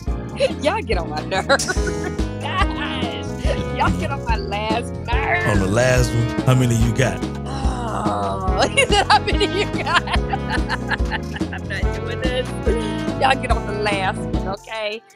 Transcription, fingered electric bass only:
0.07 0.28 A#1 medium
0.31 0.47 D2 medium
0.50 0.94 F2 medium
0.92 1.28 B1 medium
1.34 1.70 D#2 medium
1.76 2.12 E2 loud
2.19 2.61 G#2 loud
2.61 3.02 E2 loud
3.02 3.28 F#2 loud
3.26 3.42 C2 medium
3.45 3.80 C#2 loud
3.87 4.23 B1 medium
4.29 4.64 D#2 loud
4.71 4.95 F2 medium
4.94 5.10 F1 loud
5.12 5.48 F#1 loud
5.54 5.97 A1 loud
5.97 6.32 C#2 loud
6.37 6.58 B1 medium
6.61 6.77 G1 medium
6.80 7.16 G#1 loud
7.21 7.64 C#2 loud
7.64 8.00 B1 loud
8.05 8.26 F#2 medium
8.29 8.45 D#1 loud
8.48 8.84 E1 loud
8.90 9.26 F#1 loud
9.32 9.68 G#1 loud
9.73 9.93 A1 medium
9.97 10.13 C2 loud
10.15 10.51 C#2 loud
10.58 10.93 B1 medium
10.99 11.35 D#2 loud
11.41 11.65 F2 medium
11.64 11.80 F1 loud
11.82 12.18 F#1 loud
12.25 12.60 B1 loud
12.66 13.02 A1 loud
13.08 13.28 G#1 medium
13.32 13.47 A#1 medium
13.50 13.86 B1 loud
13.92 14.33 A1 loud
14.34 14.50 B1 loud

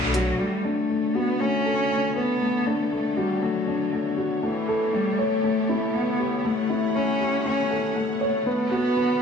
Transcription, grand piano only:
0.00 0.39 A3 medium
0.00 0.41 D4 medium
0.00 0.14 F#4 medium
0.00 0.41 C#5 medium
0.14 0.38 F#4 medium
0.39 0.63 A3 medium
0.65 0.89 D4 medium
0.90 1.14 A3 medium
1.15 1.39 F#4 medium
1.40 1.64 A3 medium
1.66 1.80 A4 medium
1.91 2.05 A3 medium
2.16 2.40 B4 medium
2.41 2.65 A3 medium
2.67 2.90 D4 medium
2.92 3.06 A3 medium
3.17 3.41 F#4 medium
3.42 3.66 A3 medium
3.67 3.91 D4 medium
3.93 4.16 A3 medium
4.18 4.42 F#4 medium
4.43 4.67 A3 medium
4.69 4.83 A4 medium
4.93 5.08 A3 medium
5.19 5.43 C#5 medium
5.44 5.68 A3 medium
5.69 5.93 E4 medium
5.94 6.09 A3 medium
6.20 6.43 G4 medium
6.45 6.69 A3 medium
6.70 6.94 E4 medium
6.95 7.19 A3 medium
7.20 7.44 G4 medium
7.45 7.69 A3 medium
7.71 7.85 A4 medium
7.96 8.10 A3 medium
8.21 8.45 C#5 medium
8.46 8.70 B3 medium
8.72 8.95 F#4 medium
8.97 9.11 B3 medium

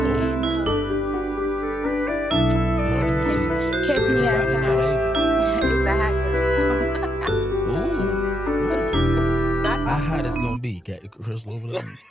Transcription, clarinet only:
0.00 0.43 A4 loud
1.62 1.86 A4 loud
1.85 2.10 B4 loud
2.08 2.32 D5 loud
2.31 2.80 E5 loud
2.79 3.04 D5 loud
3.02 3.50 B4 loud
3.50 3.74 B4 loud
3.73 4.70 C5 loud
4.68 5.14 E5 loud
5.15 5.63 E5 loud
5.62 6.06 C5 medium
6.33 7.00 B4 loud
8.23 8.49 G4 loud
8.47 8.96 A4 loud
8.94 10.12 G4 loud

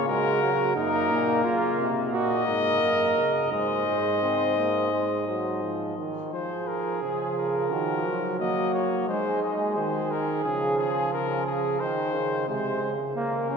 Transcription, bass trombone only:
0.00 0.74 C#3 medium
0.76 1.12 F#2 medium
1.10 1.44 A#2 medium
1.44 1.80 C#3 medium
1.79 2.15 C3 medium
2.13 2.47 A#2 medium
2.48 2.81 G#2 medium
2.82 3.16 F#2 medium
3.17 3.51 C#3 medium
3.51 5.94 G#2 medium
7.03 7.73 C#3 medium
7.72 8.05 D#3 medium
8.05 9.06 F#3 medium
9.08 9.78 G#3 medium
9.77 10.44 D#3 medium
10.45 11.11 C#3 medium
11.13 11.79 C#3 medium
11.81 12.15 D#3 medium
12.14 12.47 C#3 medium
12.48 12.81 C3 medium
12.82 13.55 C#3 medium

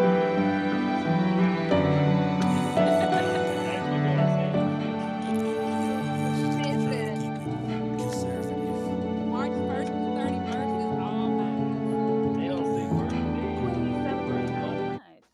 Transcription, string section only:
0.00 1.72 E4 medium
0.00 4.55 B4 medium
0.00 1.72 G5 medium
1.71 7.45 D4 medium
1.71 4.54 F#5 medium
4.54 7.45 A4 medium
4.54 7.46 G5 medium
7.46 10.19 D4 soft
7.46 12.89 A4 soft
7.46 12.90 F#5 soft
10.22 12.93 C#4 soft
12.93 14.99 D4 soft
12.93 14.99 B4 soft
12.93 14.99 G5 soft

